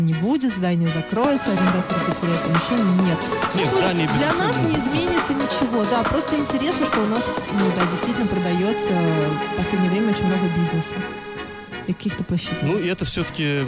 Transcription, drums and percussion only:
1.24 kick, closed hi-hat, ride
1.35 closed hi-hat
1.46 open hi-hat, ride
1.57 closed hi-hat
1.68 kick, clap, closed hi-hat, ride
1.79 closed hi-hat, mid tom
1.90 open hi-hat, ride
2.01 closed hi-hat
2.12 kick, closed hi-hat, ride
2.23 closed hi-hat
2.34 open hi-hat, mid tom, ride
2.45 closed hi-hat
2.55 kick, clap, closed hi-hat, ride
2.66 closed hi-hat
2.77 open hi-hat, ride
2.88 closed hi-hat
2.99 kick, closed hi-hat, ride
3.10 closed hi-hat
3.21 open hi-hat, ride
3.32 closed hi-hat
3.43 kick, clap, closed hi-hat, ride
3.54 closed hi-hat, mid tom
3.65 open hi-hat, ride
3.76 closed hi-hat
3.87 kick, closed hi-hat, ride
3.98 closed hi-hat
4.09 clap, open hi-hat, mid tom, ride
4.20 closed hi-hat
4.31 kick, clap, closed hi-hat, ride
4.42 closed hi-hat
4.53 open hi-hat, ride
4.64 closed hi-hat, mid tom
4.74 kick, closed hi-hat, ride
4.85 closed hi-hat
4.96 open hi-hat, ride
5.07 closed hi-hat
5.18 kick, clap, closed hi-hat, ride
5.29 closed hi-hat, mid tom
5.40 open hi-hat, ride
5.51 closed hi-hat
5.62 kick, closed hi-hat, ride
5.73 closed hi-hat
5.84 open hi-hat, mid tom, ride
5.95 closed hi-hat
6.06 kick, clap, closed hi-hat, ride
6.17 closed hi-hat
6.28 open hi-hat, ride
6.39 closed hi-hat
6.50 kick, closed hi-hat, ride
6.61 closed hi-hat
6.72 open hi-hat, ride
6.83 closed hi-hat
6.93 kick, clap, closed hi-hat, ride
7.04 closed hi-hat, mid tom
7.15 open hi-hat, ride
7.26 closed hi-hat
7.37 kick, closed hi-hat, ride
7.48 closed hi-hat
7.59 clap, open hi-hat, mid tom, ride
7.70 closed hi-hat
7.81 kick, clap, closed hi-hat, ride
7.92 closed hi-hat
8.03 kick, crash

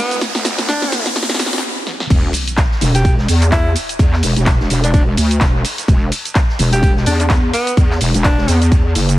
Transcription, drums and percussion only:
0.11 snare, closed hi-hat, shaker
0.21 kick, snare, closed hi-hat, ride, shaker
0.35 snare, shaker
0.45 snare, open hi-hat, ride, shaker
0.58 snare, closed hi-hat, shaker
0.69 kick, snare, closed hi-hat, ride, shaker
0.82 snare, shaker
0.92 snare, open hi-hat, ride, shaker
1.06 snare, closed hi-hat, shaker
1.15 kick, snare, closed hi-hat, ride, shaker
1.23 snare
1.29 snare, ride, shaker
1.34 snare
1.39 snare, open hi-hat, ride, shaker
1.46 snare
1.53 snare, closed hi-hat, shaker
1.58 snare
1.87 snare
2.00 snare
2.10 kick, closed hi-hat, crash, ride, shaker
2.33 open hi-hat, ride, shaker
2.48 closed hi-hat, shaker
2.57 kick, snare, clap, closed hi-hat, ride, shaker
2.71 snare
2.81 open hi-hat, ride, shaker
2.95 snare, closed hi-hat, shaker
3.05 kick, closed hi-hat, ride, shaker
3.18 snare
3.28 snare, open hi-hat, ride, shaker
3.42 clap, closed hi-hat, shaker
3.52 kick, snare, clap, closed hi-hat, ride, shaker
3.75 open hi-hat, ride, shaker
3.89 closed hi-hat, shaker
3.99 kick, closed hi-hat, ride, shaker
4.13 snare, clap
4.23 open hi-hat, ride, shaker
4.36 snare, closed hi-hat, shaker
4.46 kick, snare, clap, closed hi-hat, ride, shaker
4.60 snare
4.70 open hi-hat, ride, shaker
4.84 closed hi-hat, shaker
4.94 kick, closed hi-hat, ride, shaker
5.17 open hi-hat, ride, shaker
5.31 closed hi-hat, shaker
5.41 kick, snare, clap, closed hi-hat, ride, shaker
5.64 open hi-hat, ride, shaker
5.78 snare, closed hi-hat, shaker
5.88 kick, closed hi-hat, ride, shaker
6.12 open hi-hat, ride, shaker
6.25 closed hi-hat, shaker
6.35 kick, snare, clap, closed hi-hat, ride, shaker
6.49 snare
6.59 open hi-hat, ride, shaker
6.72 snare, closed hi-hat, shaker
6.83 kick, closed hi-hat, ride, shaker
6.96 snare
7.06 snare, open hi-hat, ride, shaker
7.20 clap, closed hi-hat, shaker
7.30 kick, snare, clap, closed hi-hat, ride, shaker
7.53 open hi-hat, ride, shaker
7.67 closed hi-hat, shaker
7.77 kick, closed hi-hat, ride, shaker
7.91 snare, clap
8.01 open hi-hat, ride, shaker
8.14 snare, closed hi-hat, shaker
8.24 kick, snare, clap, closed hi-hat, ride, shaker
8.38 snare
8.48 open hi-hat, ride, shaker
8.62 closed hi-hat, shaker
8.72 kick, closed hi-hat, ride, shaker
8.95 open hi-hat, ride, shaker
9.09 closed hi-hat, shaker

